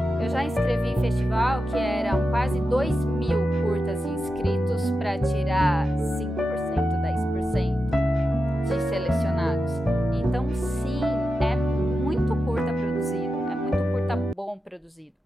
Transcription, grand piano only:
0.00 0.59 E5 medium
0.56 1.77 D5 medium
1.73 2.13 E5 medium
2.12 2.86 D5 medium
3.31 4.45 B4 medium
4.46 5.25 B4 medium
5.23 6.34 C#5 medium
6.38 6.78 D5 medium
6.77 7.89 F#5 medium
7.93 8.72 E5 medium
8.71 9.10 C#5 medium
9.09 9.82 E5 medium
9.87 11.06 D5 medium
11.02 11.42 E5 medium
11.40 12.14 D5 medium
12.57 13.71 B4 medium
13.72 14.33 B4 medium
13.72 14.33 D5 medium

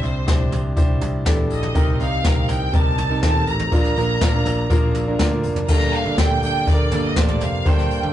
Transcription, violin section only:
0.04 0.53 C5 medium
1.51 1.97 D#5 medium
2.00 2.46 F5 medium
2.49 2.74 G5 medium
2.74 3.22 A5 medium
3.23 3.46 A5 loud
3.48 5.20 A#5 medium
5.70 5.92 A#5 medium
5.93 6.18 F5 medium
6.19 6.42 G5 loud
6.43 6.66 G5 medium
6.68 7.04 D5 medium
7.05 7.17 D#5 medium
7.17 7.41 D5 medium
7.42 7.66 F5 medium
7.66 8.12 G5 medium

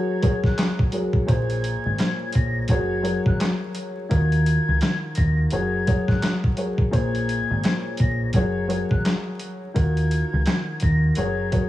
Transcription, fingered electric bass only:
1.29 1.75 A#1 loud
1.86 1.97 G#1 loud
2.36 2.64 A#1 loud
2.69 3.15 F#1 loud
3.26 3.38 G#1 medium
4.11 4.57 D#2 loud
4.68 4.79 C#2 medium
5.18 5.46 D#2 medium
5.53 5.98 F#1 loud
6.09 6.20 G#1 medium
6.94 7.39 A#1 loud
7.51 7.62 G#1 loud
8.00 8.28 A#1 loud
8.34 8.80 F#1 loud
8.91 9.02 G#1 medium
9.76 10.22 D#2 loud
10.33 10.44 C#2 medium
10.83 11.11 D#2 medium
11.18 11.63 F#1 loud

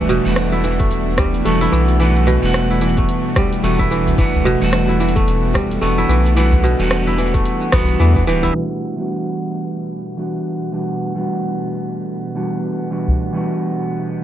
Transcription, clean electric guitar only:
0.00 0.21 E3 medium
0.00 0.21 G3 medium
0.00 0.22 B3 medium
0.00 0.22 D4 medium
0.00 0.22 F#4 medium
0.23 1.42 E3 medium
0.23 1.42 G3 medium
0.23 1.43 B3 medium
0.23 1.44 D4 medium
0.23 1.44 F#4 medium
1.45 1.97 E3 medium
1.45 1.97 G3 medium
1.45 1.98 B3 medium
1.45 1.98 D4 medium
1.45 1.98 F#4 medium
1.99 2.39 E3 medium
1.99 2.39 G3 medium
1.99 2.40 B3 medium
1.99 2.40 D4 medium
1.99 2.40 F#4 medium
2.41 3.60 E3 medium
2.41 3.61 G3 medium
2.41 3.61 B3 medium
2.41 3.62 D4 medium
2.41 3.62 F#4 loud
3.63 4.15 E3 medium
3.63 4.16 G3 medium
3.63 4.16 B3 medium
3.63 4.16 D4 medium
3.63 4.16 F#4 medium
4.18 4.58 E3 medium
4.18 4.58 G3 medium
4.18 4.58 B3 medium
4.18 4.58 D4 medium
4.18 4.59 F#4 medium
4.60 5.78 E3 medium
4.60 5.79 G3 medium
4.60 5.79 B3 medium
4.60 5.80 D4 medium
4.64 5.80 F#4 medium
5.81 6.34 E3 medium
5.81 6.34 G3 medium
5.81 6.34 B3 medium
5.81 6.34 D4 medium
5.81 6.35 F#4 medium
6.36 6.76 E3 medium
6.36 6.76 G3 medium
6.36 6.76 B3 medium
6.36 6.76 D4 medium
6.36 6.77 F#4 medium
6.78 7.70 E3 medium
6.78 7.70 G3 medium
6.78 7.71 B3 medium
6.78 7.71 D4 medium
6.78 7.72 F#4 loud
7.72 8.24 E3 medium
7.72 8.25 G3 medium
7.72 8.25 B3 medium
7.72 8.25 D4 medium
7.72 8.25 F#4 loud
8.27 8.52 E3 medium
8.27 8.52 G3 medium
8.27 8.52 B3 medium
8.27 8.52 D4 medium
8.27 8.53 G4 medium
8.54 8.94 E3 medium
8.54 8.94 G3 medium
8.54 8.94 B3 medium
8.54 8.95 D4 medium
8.54 8.95 F#4 medium
8.97 10.15 E3 medium
8.97 10.15 G3 medium
8.97 10.16 B3 medium
8.97 10.16 D4 medium
8.97 10.17 F#4 medium
10.17 10.70 E3 medium
10.17 10.70 G3 soft
10.17 10.70 B3 soft
10.17 10.70 D4 medium
10.17 10.71 F#4 medium
10.72 11.12 E3 medium
10.72 11.12 G3 medium
10.72 11.12 B3 medium
10.72 11.13 D4 medium
10.72 11.13 F#4 medium
11.14 12.33 E3 medium
11.14 12.33 G3 medium
11.14 12.34 B3 medium
11.14 12.34 D4 medium
11.14 12.35 F#4 medium
12.35 12.88 E3 medium
12.35 12.88 G3 medium
12.35 12.88 B3 medium
12.35 12.88 D4 medium
12.35 12.89 F#4 medium
12.90 13.30 E3 medium
12.90 13.31 G3 medium
12.90 13.31 B3 medium
12.90 13.31 D4 medium
12.90 13.31 F#4 medium
13.32 14.23 E3 medium
13.32 14.23 G3 medium
13.32 14.23 B3 medium
13.32 14.23 D4 medium
13.32 14.23 F#4 medium

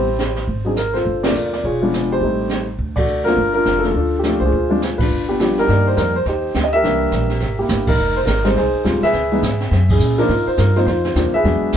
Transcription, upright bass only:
0.00 0.44 A1 medium
0.48 1.02 G#1 medium
1.05 1.32 G1 medium
1.34 1.61 D#2 medium
1.64 2.18 E1 medium
2.21 2.76 A1 medium
2.79 3.34 D2 medium
3.37 3.63 G1 medium
3.65 3.92 F1 medium
3.95 4.38 D2 medium
4.40 4.51 C2 medium
4.52 5.07 D2 medium
5.10 5.65 G1 medium
5.68 5.96 G2 medium
5.97 6.25 F2 medium
6.26 6.54 D#2 medium
6.55 6.83 D2 medium
6.83 7.11 C2 medium
7.12 7.40 A#1 medium
7.41 7.69 G#1 medium
7.69 7.97 G1 medium
7.98 8.26 F1 medium
8.27 8.55 G#1 medium
8.56 8.72 C2 medium
8.74 muted upright bass stroke soft
8.85 9.01 D#2 medium
9.02 muted upright bass stroke soft
9.13 9.41 C#2 medium
9.42 9.70 G#2 medium
9.71 9.99 F#2 medium
10.00 10.28 A#2 medium
10.29 10.45 G#2 medium
10.47 muted upright bass stroke soft
10.58 10.86 G2 medium
10.87 11.14 F2 medium
11.15 11.32 D#2 medium
11.34 muted upright bass stroke soft
11.44 11.61 E2 medium
11.62 muted upright bass stroke soft
11.73 11.77 D2 medium

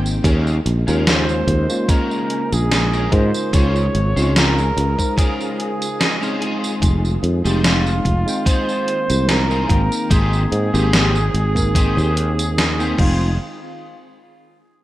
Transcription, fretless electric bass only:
0.00 0.19 G#1 medium
0.24 0.59 D#2 loud
0.66 0.84 A#1 medium
0.88 1.42 D#2 loud
1.47 1.66 D#2 medium
2.52 3.07 A#1 medium
3.12 3.30 G#2 medium
3.53 3.87 C#2 loud
3.95 4.13 G#1 medium
4.17 4.71 C#2 loud
4.77 4.95 C#2 medium
6.82 7.16 F1 loud
7.23 7.41 F2 medium
7.45 8.00 F1 loud
8.05 8.23 F1 medium
9.10 9.64 C2 medium
9.69 9.88 G#1 medium
10.11 10.45 G#1 loud
10.52 10.70 G#2 medium
10.74 11.29 G#1 medium
11.34 11.99 G#1 medium
11.97 12.93 D#2 loud
12.99 13.37 F1 loud

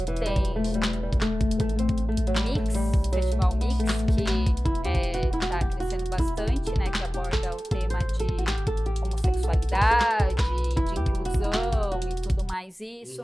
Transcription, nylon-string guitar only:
0.08 0.25 E3 medium
0.26 0.54 G3 medium
0.56 0.73 A3 medium
0.75 1.01 G3 medium
1.03 1.20 G3 medium
1.21 1.57 A3 medium
1.60 1.77 A3 loud
1.79 2.06 C4 medium
2.09 2.26 A3 medium
2.27 2.35 F#3 medium
2.37 2.54 G3 medium
2.56 2.73 A3 medium
2.75 3.11 G3 medium
3.12 3.30 F#3 loud
3.32 3.59 A3 medium
3.61 3.78 B3 medium
3.79 4.06 A3 medium
4.09 4.26 A3 medium
4.28 4.64 B3 medium
4.65 4.82 E4 medium
4.85 5.12 G4 medium
5.14 5.31 F#4 medium
5.33 5.41 E4 medium
5.43 5.59 F#4 medium
5.61 5.78 G4 medium
5.80 6.16 F#4 medium
6.19 6.36 E4 medium
6.38 6.65 G4 medium
6.67 6.84 A4 medium
6.86 7.12 G4 medium
7.14 7.31 G4 medium
7.33 7.69 A4 medium
7.72 7.89 A4 loud
7.90 8.18 C5 medium
8.20 8.37 A4 medium
8.38 8.47 F#4 medium
8.48 8.65 G4 medium
8.67 8.84 A4 medium
8.86 9.22 G4 medium
9.24 9.41 F#4 medium
9.44 9.71 A4 medium
9.72 9.90 B4 medium
9.91 10.18 A4 medium
10.20 10.37 A4 medium
10.39 10.75 B4 medium
10.76 10.94 E4 medium
10.96 11.24 G4 medium
11.26 11.43 F#4 medium
11.45 11.53 E4 medium
11.54 11.71 F#4 medium
11.72 11.90 G4 medium
11.92 12.28 F#4 medium

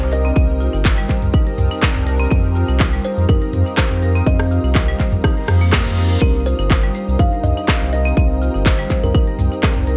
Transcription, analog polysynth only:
0.00 0.34 D4 medium
0.00 0.34 D#4 medium
0.00 0.34 G4 medium
0.00 0.34 A#4 loud
0.36 1.80 C4 medium
0.36 1.80 D#4 medium
0.36 1.80 G4 medium
0.36 1.80 A#4 medium
1.83 2.29 D4 medium
1.83 2.29 D#4 medium
1.83 2.29 G4 medium
1.83 2.29 A#4 loud
2.32 3.75 D#4 medium
2.32 3.75 G4 medium
2.32 3.75 A#4 medium
3.78 4.24 C4 medium
3.78 4.24 D#4 medium
3.78 4.24 G4 medium
3.78 4.24 A#4 loud
4.27 5.70 C4 medium
4.27 5.70 D#4 medium
4.27 5.70 G4 medium
4.27 5.70 A#4 medium
5.73 5.83 C4 medium
5.73 5.83 D#4 medium
5.73 5.83 G4 medium
5.73 5.83 A#4 medium
5.86 6.19 C4 medium
5.86 6.19 D#4 medium
5.86 6.19 G4 medium
5.86 6.19 A#4 medium
6.22 7.65 D4 medium
6.22 7.65 D#4 medium
6.22 7.65 G4 medium
7.68 8.14 D4 medium
7.68 8.14 D#4 medium
7.68 8.14 A#4 loud
8.17 9.61 C4 medium
8.17 9.61 D#4 medium
8.17 9.61 A#4 medium
9.63 9.96 D4 medium
9.63 9.96 D#4 medium
9.63 9.96 A#4 loud

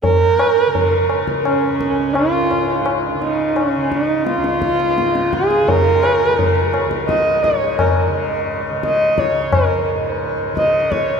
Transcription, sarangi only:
0.04 1.06 A#4 loud
1.45 2.16 C#4 medium
2.14 2.86 F4 medium
3.22 3.58 D#4 medium
3.56 3.93 C#4 medium
3.92 4.26 D#4 medium
4.27 5.35 F4 medium
5.33 5.69 G#4 medium
5.68 6.05 A#4 medium
6.05 6.37 B4 medium
6.37 6.73 A#4 medium
7.08 7.45 D#5 medium
7.44 7.78 C#5 medium
7.79 8.11 A#4 medium
8.85 9.20 D#5 medium
9.19 9.53 C#5 medium
9.53 9.85 A#4 medium
10.57 10.93 D#5 medium
10.91 11.20 C#5 medium

